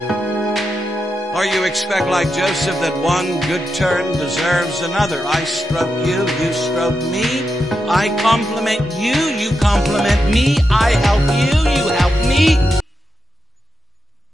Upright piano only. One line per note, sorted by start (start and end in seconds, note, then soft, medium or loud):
0.09 1.97 G#3 medium
0.09 1.97 D#4 medium
0.09 1.97 F#4 medium
0.09 1.97 G#4 medium
0.09 1.97 B4 medium
0.09 1.97 D#5 medium
2.00 3.88 C#3 medium
2.00 3.88 C#4 medium
2.00 3.88 F4 medium
2.00 3.88 G#4 medium
2.00 3.88 B4 medium
2.00 3.88 C#5 medium
3.90 5.78 F#3 medium
3.90 5.78 C#4 medium
3.90 5.78 F4 medium
3.90 5.78 F#4 medium
3.90 5.78 A#4 medium
3.90 5.78 C#5 medium
5.81 7.69 B2 medium
5.81 7.69 D#4 medium
5.81 7.69 F#4 medium
5.81 7.69 A#4 medium
5.81 7.69 B4 medium
5.81 7.69 D#5 medium
7.71 9.59 G#3 medium
7.71 9.59 D#4 medium
7.71 9.59 F#4 medium
7.71 9.59 G#4 medium
7.71 9.59 B4 medium
7.71 9.59 D#5 medium
9.75 9.95 C#3 medium
9.75 9.96 F4 medium
9.75 9.96 G#4 medium
9.75 9.96 B4 medium
9.75 9.96 C#5 medium
9.75 9.96 F5 medium
9.99 10.08 C#3 medium
9.99 10.08 F4 medium
9.99 10.08 G#4 medium
9.99 10.08 B4 medium
9.99 10.08 C#5 medium
9.99 10.08 F5 medium
10.09 10.25 F4 medium
10.09 10.25 G#4 medium
10.09 10.25 B4 medium
10.09 10.25 F5 loud
10.81 10.91 C#3 medium
10.81 10.91 F4 medium
10.81 10.91 G#4 medium
10.81 10.91 B4 medium
10.81 10.91 C#5 medium
10.81 10.91 D#5 loud
10.94 11.26 C#3 medium
10.94 11.26 F4 medium
10.94 11.26 G#4 medium
10.94 11.26 B4 medium
10.94 11.26 C#5 medium
10.94 11.26 F5 loud
11.28 11.44 F#3 medium
11.28 11.44 F4 medium
11.28 11.44 G#4 medium
11.28 11.44 B4 medium
11.28 11.44 C#5 medium
11.28 11.44 F5 medium
11.65 11.86 F#3 loud
11.65 11.86 F4 medium
11.65 11.86 F#4 medium
11.65 11.86 A#4 medium
11.65 11.86 C#5 medium
11.65 11.86 F5 loud
11.89 11.98 F#3 medium
11.89 11.98 F4 medium
11.89 11.98 F#4 medium
11.89 11.98 A#4 medium
11.89 11.98 C#5 medium
11.89 11.98 F5 medium
12.47 12.80 F#3 medium
12.47 12.80 F4 medium
12.47 12.80 F#4 medium
12.47 12.80 A#4 medium
12.47 12.80 C#5 medium
12.47 12.80 F#5 medium